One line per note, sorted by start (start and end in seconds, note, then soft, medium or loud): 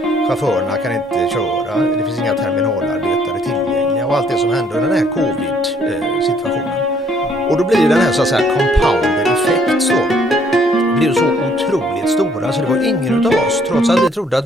0.04 0.33 F4 medium
0.47 0.61 C#4 medium
0.69 0.97 C#4 medium
1.11 1.25 F4 medium
1.31 1.61 F4 medium
1.75 2.04 D#4 medium
2.18 2.32 C#4 medium
2.38 2.67 C#4 medium
2.81 2.96 D#4 medium
3.03 3.32 F4 medium
3.46 3.60 C#4 medium
3.67 3.96 C#4 medium
4.10 4.24 F4 medium
4.31 4.60 F4 medium
4.74 5.03 D#4 medium
5.17 5.31 C#4 medium
5.38 5.67 C#4 medium
5.81 5.95 D#4 medium
6.02 6.31 F4 medium
6.45 6.59 C#4 medium
6.67 6.95 C#4 medium
7.08 7.23 F4 medium
7.30 7.59 C#4 medium
7.73 8.02 A#3 medium
7.73 7.95 G#4 medium
7.96 8.38 F4 medium
8.15 8.29 C4 medium
8.37 8.66 C#4 medium
8.37 8.59 F#4 medium
8.59 8.81 G#4 medium
8.80 8.94 F4 medium
8.80 9.03 A#4 medium
9.01 9.30 D#4 medium
9.01 9.24 G#4 medium
9.25 9.46 F#4 medium
9.44 9.59 C#4 medium
9.44 9.68 F4 medium
9.66 9.95 C4 medium
9.66 9.73 D#4 medium
9.90 10.10 F4 medium
10.10 10.24 A#3 medium
10.10 10.31 F#4 medium
10.30 10.59 C#4 medium
10.30 10.37 G#4 medium
10.53 11.18 F4 medium
10.73 11.02 A#3 medium
11.16 11.31 C4 medium
11.16 11.56 A#4 medium
11.38 11.67 C#4 medium
11.81 11.95 F4 medium
12.03 12.31 D#4 medium
12.44 12.59 C#4 medium
12.66 12.95 C4 medium
13.09 13.23 A#3 medium
13.30 13.59 C#4 medium
13.30 13.71 A#4 medium
13.73 14.02 A#3 medium
13.97 14.07 C5 medium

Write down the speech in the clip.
Chaufförerna kan inte köra. Det finns inga terminalarbetare tillgängliga och allt det som händer under den här covid situationen. Mm. Och då blir den här så att säga compounded effects då blev så otroligt stora så det var ingen utav oss, trots att vi trodde att